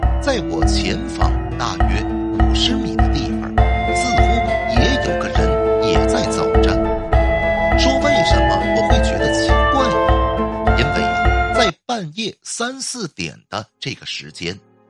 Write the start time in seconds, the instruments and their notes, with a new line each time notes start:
0.03 nylon-string guitar E2, bombo rim, bombo low
0.32 nylon-string guitar E3
0.62 nylon-string guitar G#3, bombo rim, bombo low
0.93 nylon-string guitar E3
1.21 nylon-string guitar B2, bombo rim, bombo low
1.51 nylon-string guitar E3
1.80 nylon-string guitar A2, bombo rim, bombo low
2.09 nylon-string guitar A3, bombo rim
2.39 nylon-string guitar C4, bombo rim, bombo low
2.55 bombo rim
2.70 nylon-string guitar A3
2.84 bombo rim
2.98 nylon-string guitar E3, bombo rim, bombo low
3.29 nylon-string guitar A3
3.44 bombo rim
3.57 nylon-string guitar F2, charango A4 C5 F5, pan flute F5, bombo rim, bombo low
3.87 nylon-string guitar A3 C4 F4, charango A4 C5 F5, bombo rim
4.02 charango C5 F5
4.16 nylon-string guitar A3 C4 F4, charango A4 C5 F5, bombo rim, bombo low
4.32 bombo rim
4.46 nylon-string guitar C3, charango A4 C5 F5, pan flute E5
4.61 charango C5 F5
4.76 nylon-string guitar A3 C4 F4, charango A4 C5 F5, pan flute D5, bombo rim, bombo low
5.05 nylon-string guitar A3 C4 F4, charango A4 C5 F5, pan flute C5
5.20 charango C5 F5
5.35 nylon-string guitar A2, charango E4 A4 E5 A5, pan flute A4, bombo rim, bombo low
5.64 nylon-string guitar A3 C4 E4, charango E4 A4 E5 A5
5.81 charango E4 A4 A5
5.94 nylon-string guitar A3 C4 E4, charango E4 A4 C5 E5 A5, bombo rim, bombo low
6.11 bombo rim
6.17 pan flute C5
6.24 nylon-string guitar E2, charango E4 A4 E5 A5, pan flute A4
6.39 charango E4 A4 A5
6.53 nylon-string guitar A3 C4 E4, charango E4 A4 E5 A5, bombo rim, bombo low
6.84 nylon-string guitar A3 C4 E4, charango E4 A4 E5 A5
6.97 charango E4 A4 A5
7.12 nylon-string guitar E2, charango E4 G#4 B4 E5 G#5, pan flute E5, bombo rim, bombo low
7.42 nylon-string guitar G#3 B3 E4, charango E4 B4 E5 G#5
7.57 charango E4 B4 G#5
7.71 nylon-string guitar G#3 B3 E4, charango E4 B4 E5 G#5, bombo rim, bombo low
7.88 bombo rim
8.00 nylon-string guitar B2, charango E4 B4 E5 G#5, pan flute E5
8.15 charango E4 B4 G#5
8.30 nylon-string guitar G#3 B3 E4, charango E4 G#4 B4 E5 G#5, pan flute D5, bombo low
8.59 nylon-string guitar G#3 B3 E4, charango E4 B4 E5 G#5, pan flute E5
8.75 charango E4 B4 G#5
8.89 nylon-string guitar A2, charango E4 A4 E5 A5, pan flute C5, bombo rim, bombo low
9.05 bombo rim
9.19 nylon-string guitar A3 C4 E4, charango E4 A4 E5 A5, pan flute D5, bombo rim
9.34 charango E4 A4 A5
9.48 nylon-string guitar A3 C4 E4, charango E4 A4 C5 E5 A5, pan flute D5, quena D6, bombo rim, bombo low
9.64 bombo rim
9.77 nylon-string guitar E2, charango E4 A4 E5 A5, pan flute C5, quena C6
9.93 charango E4 A4 A5, bombo rim
10.07 nylon-string guitar A3 C4 E4, charango E4 A4 E5 A5, bombo rim, bombo low
10.37 nylon-string guitar A3 C4 E4, charango E4 A4 E5 A5, bombo rim
10.52 charango E4 A4 A5
10.66 nylon-string guitar F2, charango A4 C5 F5, pan flute F5, quena F6, bombo rim, bombo low
10.95 nylon-string guitar A3 C4 F4, charango A4 C5 F5, bombo rim
11.10 charango C5 F5
11.24 nylon-string guitar A3 C4 F4, charango A4 C5 F5, bombo rim, bombo low
11.40 bombo rim
11.54 nylon-string guitar C3, charango A4 C5 F5, pan flute E5, quena E6